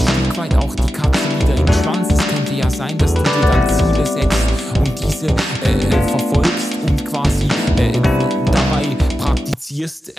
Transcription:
Already playing: G3 B3 D4 E4
0.08 C2, snare, clap, closed hi-hat
0.25 closed hi-hat
0.35 closed hi-hat
0.51 C2, kick, closed hi-hat
0.61 B1, closed hi-hat
0.78 B1, closed hi-hat
0.88 closed hi-hat
1.04 C2, kick, closed hi-hat
1.14 G3 B3 D4 E4, snare, clap, closed hi-hat
1.31 closed hi-hat
1.41 B1, kick, closed hi-hat
1.57 D#2, closed hi-hat
1.67 E2 F#3 A3 D4 F#4, kick, closed hi-hat
1.73 G3
1.84 closed hi-hat
1.94 closed hi-hat
2.10 D2, kick, closed hi-hat
2.20 snare, clap, closed hi-hat
2.36 closed hi-hat
2.46 closed hi-hat
2.63 kick, closed hi-hat
2.73 closed hi-hat
2.89 closed hi-hat
2.99 E2 F#4 A4, kick, closed hi-hat
3.16 G4 B4, closed hi-hat
3.26 B4 D5, snare, clap, closed hi-hat
3.42 D2 D5 F#5, kick, closed hi-hat
3.52 A1 G3 B3 C4 E4, kick, closed hi-hat
3.69 G#1, closed hi-hat
3.79 A1, kick, closed hi-hat
3.95 closed hi-hat
4.06 closed hi-hat
4.22 G1, kick, closed hi-hat
4.31 A1, snare, clap, closed hi-hat
4.48 closed hi-hat
4.59 closed hi-hat
4.75 A1, kick, closed hi-hat
4.86 G1, closed hi-hat
5.02 G1, closed hi-hat
5.12 closed hi-hat
5.28 A1, kick, closed hi-hat
5.38 snare, clap, closed hi-hat
5.55 closed hi-hat
5.65 G1 G3 B3 C4 D4, kick, closed hi-hat
5.82 F#1, closed hi-hat
5.91 G1 A3 B3 D4 F4, kick, closed hi-hat
6.08 closed hi-hat
6.19 closed hi-hat
6.35 F1, kick, closed hi-hat
6.45 snare, clap, closed hi-hat
6.61 closed hi-hat
6.71 closed hi-hat
6.88 kick, closed hi-hat
6.98 closed hi-hat
7.14 closed hi-hat
7.25 G1, kick, snare, closed hi-hat
7.41 closed hi-hat
7.50 A3 B3 D4 D#4, snare, clap, closed hi-hat
7.58 E4
7.67 F1, kick, closed hi-hat
7.77 A#1, kick, closed hi-hat
7.94 B1, closed hi-hat
8.03 C2 G3 B3 D4 E4, kick, closed hi-hat
8.20 closed hi-hat
8.31 closed hi-hat
8.47 B1, kick, closed hi-hat
8.57 C2, snare, clap, closed hi-hat
8.73 closed hi-hat
8.84 closed hi-hat
9.00 C2, kick, closed hi-hat
9.10 B1, closed hi-hat
9.27 B1, closed hi-hat
9.37 closed hi-hat

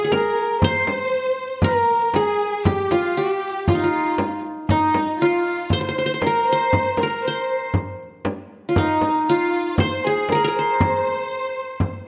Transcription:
Already playing: F4 G#4
0.04 G#4
0.10 A#4, frame drum
0.62 C5, frame drum
0.87 frame drum
1.62 A#4, frame drum
2.14 G#4, frame drum
2.64 G4, frame drum
2.91 F4, frame drum
3.16 G4
3.67 F4, frame drum
3.75 D#4
3.82 F4
4.18 frame drum
4.69 D#4, frame drum
4.94 frame drum
5.21 F4
5.70 C5, frame drum
5.81 C5
5.89 C5
5.98 C5
6.06 C5
6.14 C5
6.21 A#4, frame drum
6.27 A#4
6.48 C5
6.52 C5
6.73 frame drum
6.97 A#4, frame drum
7.03 A#4
7.23 C5
7.28 C5
7.74 frame drum
8.25 frame drum
8.69 F4
8.76 D#4, frame drum
9.01 frame drum
9.28 F4
9.78 C5, frame drum
10.04 G#4
10.29 A#4, frame drum
10.35 G#4
10.43 A#4
10.48 A#4
10.55 C5
10.59 C5
10.81 frame drum
11.80 frame drum

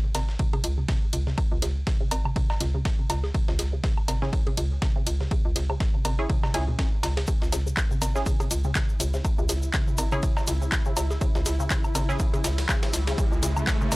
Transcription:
0.04 C#3
0.15 G#1 C#3, snare, closed hi-hat, ride, cowbell
0.29 snare
0.39 C#3, kick, ride
0.53 C#3, ride, low bongo, high woodblock
0.64 C#2, closed hi-hat, ride
0.78 C#3
0.88 C#3, kick, snare, ride
1.13 C#2 C#3, closed hi-hat, ride
1.27 C#3, snare
1.38 kick, ride, high woodblock
1.52 C#2 C#3
1.62 C#2 C#3, snare, closed hi-hat, ride, low bongo
1.87 C#3, kick, snare, ride
2.01 C#3
2.11 G#1, closed hi-hat, ride, cowbell
2.25 C#3, high woodblock
2.36 C#3, kick, ride
2.50 snare, cowbell
2.60 C#2 C#3, snare, closed hi-hat, ride
2.74 C#3
2.85 kick, snare, ride
2.99 C#3
3.10 C#2 C#3, snare, closed hi-hat, ride, cowbell, high woodblock
3.24 snare, low bongo
3.34 C#3, kick, ride
3.48 C#2 C#3, snare
3.59 C#2, snare, closed hi-hat, ride, low bongo
3.73 C#3
3.84 C#3, kick, snare, ride
3.98 high woodblock
4.08 G#1 C#3, snare, closed hi-hat, ride, cowbell
4.22 C#3 C#4 E4 G#4, snare
4.33 kick, ride
4.47 C#3, ride, low bongo
4.57 C#2 C#3, closed hi-hat, ride
4.82 C#3, kick, snare, ride, high woodblock
4.96 C#3
5.07 C#2, closed hi-hat, ride
5.20 C#3, snare
5.31 C#3, kick, ride
5.45 C#2
5.56 C#2 C#3, snare, closed hi-hat, ride, low bongo
5.70 C#3, high woodblock
5.80 kick, snare, ride
5.94 C#3
6.05 G#1 C#3, closed hi-hat, ride, cowbell
6.19 C#4 E4 G#4
6.29 C#3, kick, ride
6.43 C#3, snare, cowbell
6.54 C#2 C#3 C#4 E4 G#4, snare, closed hi-hat, ride, high woodblock
6.68 B2
6.79 C#4, kick, snare, ride
7.03 C#2 C#3, snare, closed hi-hat, ride, cowbell
7.17 C#3, snare, ride, low bongo
7.27 C#3 E4, kick, ride, shaker
7.42 C#2, snare, shaker
7.52 C#2 C#3, snare, closed hi-hat, ride, low bongo, high woodblock, shaker
7.66 C#3, shaker
7.77 kick, snare, clap, ride, shaker
7.91 C#3, shaker
8.02 G#1 C#3, snare, closed hi-hat, ride, cowbell, shaker
8.15 C#4 E4 G#4, snare, shaker
8.26 C#3, kick, ride, shaker
8.40 C#3, ride, low bongo, high woodblock, shaker
8.51 C#2, closed hi-hat, ride, shaker
8.64 C#3, shaker
8.75 C#3, kick, snare, clap, ride, shaker
8.89 shaker
9.00 C#2 C#3, closed hi-hat, ride, shaker
9.14 C#3, snare, shaker
9.25 kick, ride, high woodblock, shaker
9.38 C#2 C#3, shaker
9.49 C#2 C#3, snare, closed hi-hat, ride, low bongo, shaker
9.63 shaker
9.73 C#3, kick, snare, clap, ride, shaker
9.88 C#3, shaker
9.98 G#1, closed hi-hat, ride, cowbell, shaker
10.12 C#3 C#4 E4 G#4, high woodblock, shaker
10.23 C#3, kick, ride, shaker
10.37 snare, cowbell, shaker
10.47 C#2 C#3, snare, closed hi-hat, ride, shaker
10.61 C#3, shaker
10.72 kick, snare, clap, ride, shaker
10.85 C#3, shaker
10.97 C#2 C#3, snare, closed hi-hat, ride, cowbell, high woodblock, shaker
11.11 snare, low bongo, shaker
11.21 C#3, kick, ride, riser, shaker
11.35 C#2 C#3, snare, shaker
11.46 C#2, snare, closed hi-hat, ride, low bongo, shaker
11.60 C#3, shaker
11.70 C#3, kick, snare, clap, ride, shaker
11.84 high woodblock, shaker
11.95 G#1 C#3, snare, closed hi-hat, ride, cowbell, shaker
12.09 C#3 C#4 E4 G#4, snare, shaker
12.19 kick, ride, shaker
12.34 C#3, ride, low bongo, shaker
12.44 C#2 C#3, snare, closed hi-hat, ride, shaker
12.58 snare, ride, shaker
12.69 C#3, kick, snare, clap, ride, high woodblock, shaker
12.83 C#3, snare, ride, shaker
12.93 C#2, snare, closed hi-hat, ride, shaker
13.07 C#3, snare, ride, shaker
13.18 C#3, kick, ride, shaker
13.32 C#2, shaker
13.43 C#2 C#3, snare, closed hi-hat, ride, low bongo, shaker
13.57 C#3, high woodblock, shaker
13.67 kick, snare, clap, ride, shaker
13.81 C#3, shaker
13.92 G#1 C#3, snare, closed hi-hat, ride, cowbell, shaker

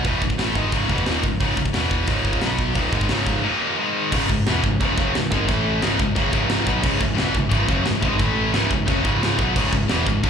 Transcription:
0.04 E1 E2 B2 E3, kick, open hi-hat
0.22 C#1 C#2 G#2, kick
0.30 kick
0.39 A1 A2 E3 A3, snare, open hi-hat
0.55 G#1 G#2 D#3 G#3, kick
0.71 C#1 C#2 G#2 C#3, kick, open hi-hat
0.89 E1 E2 B2 E3, kick
0.98 kick
1.06 D#1 D#2 A#2 D#3, snare, open hi-hat
1.23 C#1 C#2 G#2, kick
1.40 C#1 C#2 G#2 C#3, kick, open hi-hat
1.57 C#1 C#2 G#2, kick
1.66 kick
1.73 E1 E2 B2 E3, snare, open hi-hat
1.91 kick
2.07 C#1 C#2 G#2 C#3, kick, open hi-hat
2.25 kick
2.33 kick
2.40 B1 B2 F#3 B3, snare, open hi-hat
2.59 kick
2.74 D#1 D#2 A#2 D#3, kick, open hi-hat
2.92 G#1 G#2 D#3 G#3, kick
3.01 kick
3.09 C#1 C#2 G#2 C#3, snare, open hi-hat
3.27 kick
3.43 D#2 A#2 D#3
3.78 G#2 D#3 G#3
4.12 C#1 C#2 G#2 C#3 E3 C#4 G#4 E5, kick, crash, china
4.29 C#1 C#2 G#2, kick
4.46 E1 E2 B2 E3, snare, china
4.64 C#1 C#2 G#2, kick
4.81 C#1 C#2 G#2 C#3, kick, china
4.98 F#1 F#2 C#3 F#3, kick
5.15 C#1 C#2 G#2, snare, china
5.32 G#1 G#2 D#3 G#3, kick
5.48 A1 A2 E3 A3 A4, kick, china
5.81 C#1 C#2 G#2 C#3 C#4 G#4, snare, china
5.99 C#1 C#2 G#2, kick
6.15 F#1 F#2 C#3 F#3, kick, china
6.31 C#1 C#2 G#2 C#3, kick
6.49 snare, china
6.65 B1 B2 F#3 B3, kick
6.82 C#1 C#2 G#2 C#3, kick, china, crash
6.99 C#1 C#2 G#2, kick
7.14 E1 E2 B2 E3, snare, china
7.18 E2
7.32 C#1 C#2 G#2, kick
7.49 C#1 C#2 G#2 C#3, kick, china
7.67 F#1 F#2 C#3 F#3, kick
7.84 C#1 C#2 G#2, snare, china
8.01 G#1 G#2 D#3 G#3, kick
8.17 A1 A2 E3 A3 A4, kick, china
8.53 C#1 C#2 G#2 C#3 C#4 G#4, snare, china
8.69 C#1 C#2 G#2, kick
8.86 F#1 F#2 C#3 F#3, kick, china
9.03 C#1 C#2 G#2 C#3, kick
9.23 snare, china
9.38 B1 B2 F#3 B3, kick
9.56 C#1 C#2 G#2 C#3, kick, china, crash
9.72 C#1 C#2 G#2, kick
9.88 E1 E2 B2 E3, snare, china
10.06 C#1 C#2 G#2, kick
10.23 C#1 C#2 G#2 C#3, kick, china

